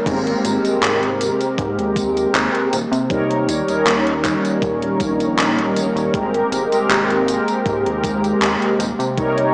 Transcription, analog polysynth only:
0.06 G#3 C4 G4 A#4
0.63 G#3 C4 G4 A#4
3.09 G3 D#4 A#4 C#5
3.66 G3 C#4 D#4 A#4
6.13 G#3 C4 G4 A#4
6.71 G#3 C4 G4 A#4
9.17 G3 D#4 A#4 C#5

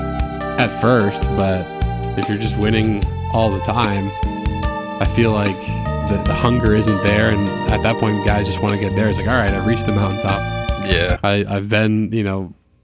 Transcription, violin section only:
Already playing: G4 G5
3.03 A4 A5
6.26 A#4 A#5
9.49 D5 D6

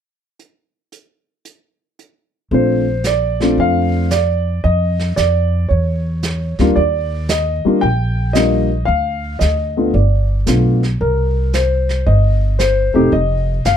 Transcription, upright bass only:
2.51 A#1
3.58 F2
4.64 F2
5.17 F2
5.71 E2
6.59 D2
6.76 D#2
7.65 muted upright bass stroke
7.83 A#1
8.88 D2
9.41 D2
9.94 G1
10.47 B1
11.01 C2
12.06 G1
12.95 E1
13.12 F1
13.65 F#1

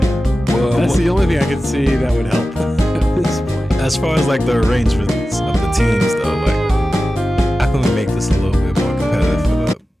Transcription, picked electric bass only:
0.02 G#1
0.25 C2
0.71 A#1
0.94 A#1
1.17 F1
1.41 F1
1.63 D2
1.86 D#2
2.09 A#2
2.56 D#2
2.67 D#2
2.79 G#1
3.01 G#1
3.24 D#2
3.48 G1
3.71 G#1
3.94 C2
4.39 A#1
4.51 A#1
4.63 F1
4.86 F1
5.08 C2
5.32 A#1
5.43 D2
5.54 D#2
5.77 A#2
6.24 D#2
6.35 D#2
6.46 G#1
6.69 G#1
6.81 D#2
6.92 G#1
7.15 G1
7.38 G#1
7.61 C2
8.07 A#1
8.19 A#1
8.31 F1
8.53 F1
8.77 C2
9.11 A#1
9.22 D#2
9.45 A#2

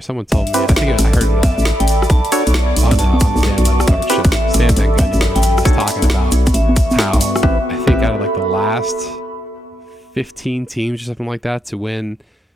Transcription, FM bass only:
0.32 A1
0.69 A1
0.99 A1
1.21 A1
1.58 A1
1.80 A1
2.10 B1
2.47 B1
2.76 B1
2.99 B1
3.36 B1
3.58 B1
3.88 A1
4.25 A1
4.54 A1
4.77 A1
5.13 A1
5.36 A1
5.65 B1
6.02 B1
6.32 B1
6.54 A1
6.91 F#1
7.13 B1
7.43 A1
7.88 A1

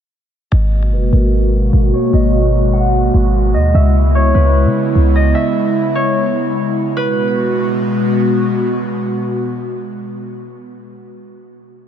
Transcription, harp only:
0.52 D#5
0.93 B4
1.12 A#4
1.93 C#5
2.14 D#5
2.73 F#5
3.54 D#5
3.75 E5
4.15 C#5
4.34 B4
5.16 D#5
5.35 E5
5.95 C#5
6.97 B4

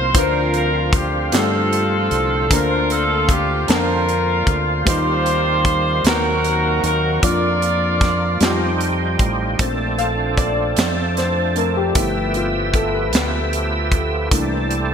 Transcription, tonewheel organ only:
Already playing: D#3 F3 A#3 C4 F4
0.15 D3 C4 F4
2.51 A#3 C4
4.86 D#3 G3 A#3 C4
6.05 F#3 C4 F#4
7.24 F3 A#3 D4
8.42 G3 C4 D#4 G4
9.60 F3 A3 C4 D4 A4
11.95 A3 B3 G4 E5
14.31 E3 G3 C4 D4 A4

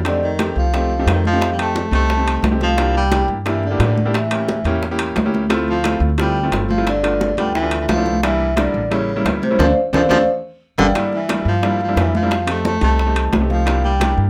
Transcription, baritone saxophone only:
0.05 D3
0.24 D#3
0.58 F3
1.10 D#3
1.27 F3
1.52 G3
1.61 A3
1.95 A3
2.63 F3
2.97 G3
3.48 E3
3.65 D3
4.16 E3
5.70 F3
6.20 G3
6.69 F3
6.87 D3
7.38 G3
7.55 E3
7.81 E3
7.88 F3
8.23 E3
8.57 D3
8.91 C#3
9.42 C3
9.59 F3
9.94 F3
10.10 F3
10.79 D3
10.98 D3
11.15 E3
11.48 F3
11.83 F3
12.00 E3
12.16 F3
12.50 A3
12.67 A3
12.84 A3
13.51 F3
13.85 G3

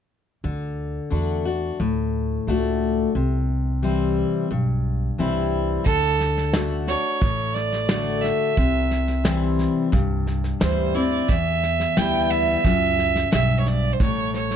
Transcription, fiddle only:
5.85 A4
6.88 C#5
7.55 D5
8.22 E5
10.61 C5
10.95 D5
11.29 E5
11.98 G5
12.31 E5
13.33 E5
13.60 C#5
13.68 D5
13.93 C5
14.02 C#5
14.36 C#5

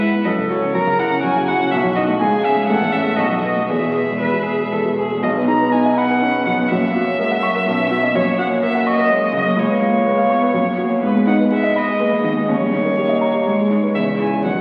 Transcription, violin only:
0.00 E5
0.24 D#5
0.49 C#5
0.75 A#5
0.99 F#5
1.23 G#5
1.48 F#5
1.71 E5
1.95 D#5
2.20 G#5
2.45 E5
2.68 F#5
2.92 E5
3.17 D#5
3.42 D#5
3.70 E5
5.23 D#5
5.47 A#5
5.72 G#5
5.98 F#5
6.46 F#5
6.71 E5
8.15 C#5
8.39 F#5
8.62 E5
8.88 D#5
9.35 D#5
9.59 C#5
11.03 B4
11.27 F#5
11.53 E5
11.77 D#5
12.24 D#5
12.47 C#5
13.95 E5
14.21 G#5
14.45 F#5

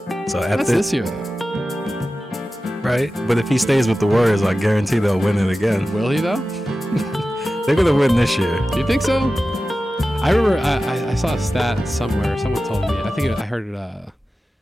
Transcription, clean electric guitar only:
Already playing: A4
0.11 G4
1.41 A#4
7.15 A4
7.46 A#4
7.77 C5
8.09 C5
8.41 A#4
8.73 D5
9.06 C5
9.38 C5
9.70 A#4
10.03 A4
10.35 G4
12.24 G4
12.57 A#4
12.83 E5
12.89 D5

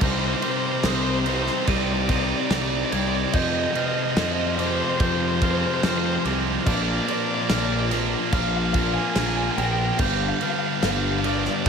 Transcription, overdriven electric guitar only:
0.03 C5
0.12 C5
0.19 C5
0.26 C5
0.34 C5
0.42 C5
0.50 C5
0.57 C5
0.66 C5
0.72 C5
0.81 C5
0.88 C5
0.95 C5
1.04 C5
1.11 C5
1.19 C5
1.27 C5
1.35 C5
1.42 C5
1.50 C5
1.59 C5
1.66 C5 D5
1.76 D5
1.84 D5
1.92 D5
2.00 D5
2.08 D5
2.15 D5
2.22 D5
2.31 D5
2.39 D5
2.46 D5
2.54 D5
2.61 D5
2.69 D5
2.77 D5
2.85 D5
2.93 D5
3.00 D5
3.08 D5
3.15 D5
3.24 D5
3.32 D5 D#5
3.43 D#5
3.49 D#5
3.55 D#5
3.64 D#5
3.71 D#5
3.79 D#5
3.86 D#5
3.94 D#5
4.02 D#5
4.10 D#5
4.17 D#5
4.23 D#5
4.32 D#5
4.40 D#5
4.47 D#5
4.55 C5 D#5
4.67 C5
4.74 C5
4.81 C5
4.89 C5
4.98 C5
5.05 C5
5.13 C5
5.21 C5
5.28 C5
5.36 C5
5.44 C5
5.51 C5
5.59 C5
5.66 C5
5.74 C5
5.82 C5
5.89 C5
5.98 C5
6.05 C5
6.14 C5
6.66 D5
6.75 D5
6.82 D5
6.89 D5
6.97 D5
7.04 D5
7.11 D5
7.19 D5
7.27 D5
7.34 D5
7.41 D5
7.50 D5
7.58 D5
7.65 D5
7.73 D5
7.80 D5
8.33 F5
8.41 F5
8.48 F5
8.56 F5
8.65 F5
8.73 F5
8.82 F5
8.89 F5
8.94 G#5
9.02 G#5
9.10 G#5
9.19 G#5
9.27 G#5
9.36 G#5
9.43 G#5
9.51 G#5
9.57 G5
9.64 G5
9.71 G5
9.79 G5
9.86 G5
9.94 G5
9.98 F5
10.06 F5
10.13 F5
10.21 F5
10.29 F5
10.36 F5
10.44 F5
10.50 F5
10.59 F5
10.67 F5
10.74 F5
10.82 F5
10.89 F5
10.97 F5
11.04 F5
11.11 F5
11.19 F5
11.24 D5
11.31 D5
11.39 D5
11.46 D5
11.54 D5
11.61 D5

